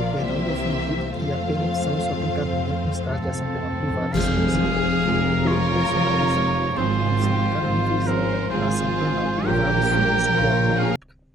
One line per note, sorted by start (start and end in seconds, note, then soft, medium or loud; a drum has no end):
0.00 0.20 A#1 medium
0.00 0.25 A#2 soft
0.00 0.19 F3 medium
0.00 0.20 F3 medium
0.00 0.50 A#3 soft
0.00 0.19 F4 soft
0.00 0.24 F4 soft
0.00 0.21 A#4 soft
0.00 0.19 D5 medium
0.00 0.25 D5 soft
0.00 0.21 F5 medium
0.00 0.24 F5 soft
0.19 1.13 C2 medium
0.19 1.19 C3 medium
0.19 1.15 E3 medium
0.19 1.16 A#3 medium
0.19 1.14 C4 soft
0.19 1.15 G4 medium
0.19 1.13 C5 medium
0.19 1.15 E5 medium
0.51 1.19 A#3 soft
0.83 1.78 C4 soft
0.83 2.11 C5 soft
1.15 1.22 F2 soft
1.15 3.91 F2 soft
1.15 3.57 F3 medium
1.15 4.12 F3 soft
1.15 3.87 A3 soft
1.15 3.87 C4 soft
1.15 3.05 F4 soft
1.15 3.05 C5 soft
1.15 3.58 F5 medium
1.23 1.30 F2 soft
1.31 1.38 F2 soft
1.39 1.46 F2 soft
1.47 1.54 F2 soft
1.47 4.18 A3 soft
1.55 1.63 F2 soft
1.64 1.71 F2 soft
1.80 5.70 C4 soft
1.88 1.95 F2 soft
1.97 2.03 F2 soft
2.04 2.11 F2 soft
2.12 2.19 F2 soft
2.12 2.75 C5 soft
2.20 2.27 F2 soft
2.28 2.35 F2 soft
2.37 2.43 F2 soft
2.44 2.51 F2 soft
2.44 3.79 A4 soft
2.52 2.59 F2 soft
2.60 2.67 F2 soft
2.68 2.75 F2 soft
2.76 2.83 F2 soft
2.76 3.42 C5 soft
2.84 2.91 F2 soft
2.93 3.00 F2 soft
3.01 3.08 F2 medium
3.09 3.17 F2 medium
3.09 4.10 C4 medium
3.09 4.14 A4 medium
3.09 5.46 C6 soft
3.18 3.26 F2 medium
3.27 3.34 F2 medium
3.36 3.42 F2 medium
3.43 3.53 F2 medium
3.43 4.80 C5 soft
3.54 3.62 F2 medium
3.63 3.71 F2 medium
3.72 3.80 F2 medium
3.80 3.89 F2 medium
3.80 4.18 A4 soft
3.90 3.98 F2 medium
3.99 4.07 F2 medium
4.13 4.94 F1 medium
4.13 4.94 F2 medium
4.13 7.17 F3 medium
4.13 4.22 F3 medium
4.13 4.22 G#3 medium
4.13 5.47 G#4 medium
4.13 5.49 F5 loud
4.13 concert bass drum medium
4.13 crash medium
4.38 6.96 G#3 soft
4.60 4.68 F3 medium
4.60 4.68 G#3 medium
4.60 7.39 F4 soft
4.81 6.53 C5 medium
5.03 5.80 F1 medium
5.03 5.80 F2 medium
5.03 5.12 F3 medium
5.03 5.12 G#3 medium
5.03 6.31 G#4 medium
5.03 6.71 A#4 medium
5.26 6.10 F5 medium
5.47 5.57 F3 medium
5.47 5.57 G#3 medium
5.47 6.73 F4 medium
5.47 6.78 C#5 loud
5.47 5.88 C6 medium
5.68 9.49 G#5 medium
5.90 6.65 F1 medium
5.90 6.65 F2 medium
5.90 5.99 F3 medium
5.90 5.99 G#3 medium
5.90 8.27 C6 medium
6.11 8.05 F5 medium
6.32 6.42 F3 medium
6.32 6.42 G#3 medium
6.32 9.49 G#4 medium
6.54 7.61 C5 soft
6.75 7.52 G#1 medium
6.75 7.52 G#2 medium
6.75 9.49 G#2 medium
6.75 6.85 F3 medium
6.75 6.85 C4 medium
6.75 8.03 F4 medium
6.75 7.20 G#4 medium
6.75 8.09 C5 medium
6.97 9.49 G#3 medium
7.18 9.90 F3 soft
7.18 7.29 F3 medium
7.18 7.29 C4 medium
7.18 7.62 G4 medium
7.40 7.83 F4 medium
7.62 8.40 G#1 medium
7.62 8.40 G#2 medium
7.62 7.71 F3 medium
7.62 7.71 C4 medium
7.62 8.07 F4 medium
7.62 8.97 C5 medium
7.84 8.72 F4 medium
8.06 8.17 F3 medium
8.06 8.16 C4 medium
8.06 8.51 C#4 medium
8.06 8.50 A#4 medium
8.06 8.50 C5 medium
8.06 8.50 F5 medium
8.29 9.49 C6 medium
8.50 9.34 G#1 medium
8.50 9.35 G#1 medium
8.50 9.35 G#2 medium
8.50 8.61 F3 medium
8.50 8.61 C4 medium
8.50 9.46 F4 medium
8.50 9.43 G#4 medium
8.50 9.48 C5 medium
8.50 10.78 F5 medium
8.74 9.22 F4 medium
8.98 9.07 F3 medium
8.98 9.07 C4 medium
8.98 9.50 C5 medium
9.23 10.12 F4 medium
9.45 10.25 A#1 medium
9.45 10.24 A#2 medium
9.45 10.96 A#2 medium
9.45 9.54 F3 medium
9.45 9.54 C#4 medium
9.45 10.35 G4 medium
9.45 10.76 A#4 medium
9.45 10.80 G5 loud
9.70 10.96 A#3 soft
9.91 9.99 F3 medium
9.91 10.96 F3 medium
9.91 9.99 C#4 medium
10.13 10.56 F4 medium
10.34 10.96 A#1 medium
10.34 10.96 A#2 medium
10.34 10.43 F3 medium
10.34 10.44 C#4 medium
10.34 10.79 F4 medium
10.34 10.96 C#5 medium
10.57 10.96 F4 medium
10.78 10.88 F3 medium
10.78 10.88 C#4 medium
10.78 10.96 G#4 medium
10.78 10.96 A#4 medium
10.78 10.96 F5 medium